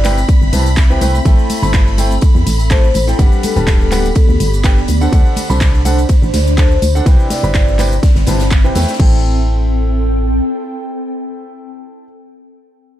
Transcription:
Already playing: G1 C4 E5 B5
0.04 C3 E4 B4 C5 G5, clap, closed hi-hat, open hi-hat, tambourine, high conga, shaker
0.17 tambourine, shaker
0.29 kick, closed hi-hat, ride, tambourine, shaker
0.42 G1, shaker
0.53 C2 C3 E4 B4 C5 A5, closed hi-hat, open hi-hat, tambourine, high conga, shaker
0.66 closed hi-hat, tambourine, shaker
0.77 kick, snare, clap, closed hi-hat, ride, tambourine, shaker
0.90 C3 E4 B4 C5 G5, shaker
1.01 C2 A3 E4 B4 C5 G5, closed hi-hat, open hi-hat, tambourine, high conga, shaker
1.15 tambourine, shaker
1.25 A1 A3 E4 A4 C5 G5, kick, closed hi-hat, ride, tambourine, shaker
1.39 shaker
1.45 A4
1.50 open hi-hat, tambourine, high conga, shaker
1.62 G1 A3 E4 A4 C5 B5, tambourine, shaker
1.73 kick, snare, clap, closed hi-hat, ride, shaker
1.87 snare, shaker
1.98 A3 E4 A4 C5 G5, closed hi-hat, open hi-hat, tambourine, high conga, shaker
2.10 G5, closed hi-hat, tambourine, shaker
2.21 kick, closed hi-hat, ride, tambourine, shaker
2.35 E2, shaker
2.46 A1, snare, closed hi-hat, open hi-hat, tambourine, high conga, shaker
2.59 tambourine, shaker
2.70 A3 E4 A4 C5 A5, kick, snare, clap, closed hi-hat, ride, tambourine, shaker
2.84 C5, shaker
2.94 A1, closed hi-hat, open hi-hat, tambourine, high conga, shaker
3.07 E4 A4 C5 G5, snare, tambourine, shaker
3.19 G1 G3 B3 D4 G4 B4 F#5, kick, closed hi-hat, ride, tambourine, shaker
3.32 G4, closed hi-hat, shaker
3.43 A4, snare, closed hi-hat, open hi-hat, tambourine, high conga, shaker
3.56 D1 G3 D4 G4 B4 A5, closed hi-hat, tambourine, shaker
3.67 kick, snare, clap, closed hi-hat, ride, tambourine, shaker
3.80 A4, shaker
3.91 G3 D4 G4 B4 F#5, clap, closed hi-hat, open hi-hat, tambourine, high conga, shaker
3.96 D5
4.05 tambourine, shaker
4.15 kick, closed hi-hat, ride, tambourine, shaker
4.29 D2, shaker
4.40 G1, closed hi-hat, open hi-hat, tambourine, high conga, shaker
4.53 closed hi-hat, tambourine, shaker
4.64 D3 D4 G4 B4 G5, kick, snare, clap, closed hi-hat, ride, tambourine, shaker
4.78 shaker
4.88 D2 D4, closed hi-hat, open hi-hat, tambourine, high conga, shaker
5.01 D3 D4 A4 C5 F#5, tambourine, shaker
5.12 D2 D3 D4 A4 C5 F#5, kick, closed hi-hat, ride, tambourine, shaker
5.26 shaker
5.36 open hi-hat, tambourine, high conga, shaker
5.50 C2 D3 D4 A4 C5 B5, tambourine, shaker
5.60 kick, snare, clap, closed hi-hat, ride, tambourine, shaker
5.74 snare, shaker
5.85 D3 D4 A4 C5 F#5, closed hi-hat, open hi-hat, tambourine, high conga, shaker
5.98 closed hi-hat, tambourine, shaker
6.09 kick, closed hi-hat, ride, tambourine, shaker
6.22 A1, shaker
6.34 D2, snare, closed hi-hat, open hi-hat, tambourine, high conga, shaker
6.46 tambourine, shaker
6.58 D3 D4 A4 C5 A5, kick, snare, clap, closed hi-hat, ride, tambourine, shaker
6.71 C5, shaker
6.82 D2, closed hi-hat, open hi-hat, tambourine, high conga, shaker
6.95 D4 A4 C5 F#5, tambourine, shaker
7.06 C2 C3 C4 E4 B4 C5, kick, snare, closed hi-hat, ride, tambourine, shaker
7.20 shaker
7.30 D5 B5, snare, closed hi-hat, open hi-hat, tambourine, high conga, shaker
7.43 G1 C3 E4 B4 C5 B5, tambourine, shaker
7.54 kick, snare, clap, closed hi-hat, ride, tambourine, shaker
7.68 shaker
7.79 C3 E4 B4 C5 G5, clap, closed hi-hat, open hi-hat, tambourine, high conga, shaker
7.92 E5, tambourine, shaker
8.03 kick, snare, closed hi-hat, ride, tambourine, shaker
8.15 G1, snare, closed hi-hat, shaker
8.27 G1 C3 E4 B4 C5 A5, snare, closed hi-hat, open hi-hat, tambourine, high conga, shaker
8.40 snare, closed hi-hat, tambourine, shaker
8.51 kick, clap, closed hi-hat, ride, tambourine, shaker
8.64 C3 E4 B4 C5 G5, shaker
8.75 E2 A3 E4 B4 C5 G5, snare, closed hi-hat, open hi-hat, tambourine, high conga, shaker
8.81 snare, closed hi-hat
8.88 snare, closed hi-hat, tambourine, shaker
8.94 snare, closed hi-hat
9.00 A1 C4 E4 A4 C5 G5, kick, crash
9.07 A4
9.14 G5

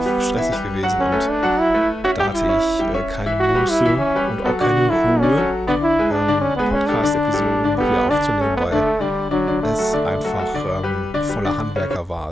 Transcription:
Already playing: B3
0.05 G3 G4 B4
0.37 E3 E4 E5
0.52 G3 G4 B4
0.83 F#3 F#4 F#5
1.00 C#4
1.12 A3 A4 B4
1.30 D4
1.43 F#3 F#4 F#5
1.59 E4
1.74 A3 A4 B4
2.04 C#4 F#4 C#5 E5
2.19 G3 G4 G5
2.35 E4
2.49 C#4 C#5 E5
2.79 G3 G4 G5
2.94 C#4 C#5 E5
3.26 E3 E4 E5
3.40 F#4
3.55 G3 G4 B4
3.69 E4
3.85 E3 E4 E5
3.98 C#4
4.15 G3 G4 B4
4.44 F#3 B3 F#4 A4
4.60 D3 D4 F#4 D5
4.90 F#3 E4 F#4 A4
5.20 D3 C#4 D4 D5
5.37 F#3 F#4 A4
5.67 D3 B3 D4 D5
5.82 E4
5.99 G#3 G#4 B4
6.11 D4
6.28 D3 D4 D5
6.41 C#4
6.56 G#3 B3 G#4 B4
6.72 C#4
6.87 G3 D4 G4 A4
7.04 D3 D4 D5
7.34 G3 G4 A4
7.64 D3 D4 D5
7.78 G3 B3 G4 A4
8.10 D3 D4 D5
8.41 A3 C#4 A4
8.57 B3
8.71 D3 A3 D4 D5
8.86 A3 A4
9.00 D3 G3 D4 D5
9.31 D3 F#3 D4 D5
9.47 D3 D4 D5
9.63 A3
9.78 F#3 F#4 A4
9.93 D3 D4 D5
10.24 F#3 F#4 A4
10.39 F#3 F#4 A4
10.54 D3 D4 D5
10.83 G3 G4 B4
11.14 D3 D4 D5
11.29 G3 G4 B4
11.45 D3 D4 D5
11.76 C#3 C#4 C#5
11.90 C#3 C#4 C#5

